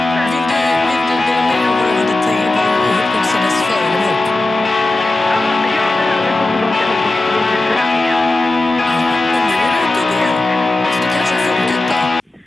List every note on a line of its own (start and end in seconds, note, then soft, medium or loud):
0.00 0.50 E3 medium
0.00 0.50 B3 loud
0.00 0.49 E4 medium
0.00 0.48 G#4 loud
0.50 0.82 E3 medium
0.50 0.83 B3 medium
0.50 0.83 E4 medium
0.50 0.84 G#4 medium
0.83 1.51 E3 medium
0.83 1.19 B3 medium
0.83 1.18 E4 medium
0.83 1.17 G#4 medium
1.18 1.52 B3 medium
1.18 1.52 E4 medium
1.18 1.51 G#4 medium
1.52 2.58 F#3 medium
1.52 2.57 B3 medium
1.52 2.56 D#4 loud
1.52 2.56 F#4 medium
2.56 2.91 F#3 medium
2.56 2.91 B3 medium
2.56 2.91 D#4 medium
2.56 2.93 F#4 loud
2.91 3.60 F#3 medium
2.91 3.27 B3 medium
2.91 3.26 D#4 medium
2.91 3.26 F#4 medium
3.27 3.60 B3 medium
3.27 3.60 D#4 medium
3.27 3.62 F#4 medium
3.61 4.66 F#3 medium
3.61 4.66 A3 loud
3.61 4.65 C#4 loud
3.61 4.64 A4 medium
4.65 4.98 F#3 medium
4.65 4.99 A3 medium
4.65 5.00 C#4 medium
4.65 5.00 A4 medium
4.99 5.67 F#3 medium
4.99 5.34 A3 medium
4.99 5.34 C#4 medium
4.99 5.32 A4 medium
5.34 5.68 A3 medium
5.34 5.69 C#4 medium
5.34 5.70 A4 medium
5.68 6.74 F#3 medium
5.68 6.73 A3 medium
5.68 6.72 C#4 medium
5.68 6.72 A4 loud
6.73 7.06 F#3 medium
6.73 7.06 A3 medium
6.73 7.07 C#4 medium
6.73 7.08 A4 loud
7.07 7.74 F#3 medium
7.07 7.42 A3 medium
7.07 7.41 C#4 medium
7.07 7.40 A4 medium
7.42 7.75 A3 medium
7.42 7.75 C#4 medium
7.42 7.74 A4 medium
7.75 8.81 B3 medium
7.75 8.79 E4 loud
7.75 8.78 G#4 loud
8.79 9.12 B3 medium
8.79 9.13 E4 medium
8.79 9.13 G#4 loud
9.13 9.82 B3 medium
9.13 9.48 E4 medium
9.13 9.47 G#4 medium
9.48 9.82 E4 medium
9.48 9.81 G#4 medium
9.82 10.85 F#3 medium
9.82 10.84 B3 medium
9.82 10.84 D#4 loud
10.85 11.18 F#3 medium
10.85 11.20 B3 medium
10.85 11.20 D#4 medium
11.19 11.87 F#3 medium
11.19 11.55 B3 medium
11.19 11.53 D#4 medium
11.54 11.88 B3 medium
11.54 11.87 D#4 medium
11.89 12.20 B3 medium
11.89 12.20 E4 loud
11.89 12.20 G#4 loud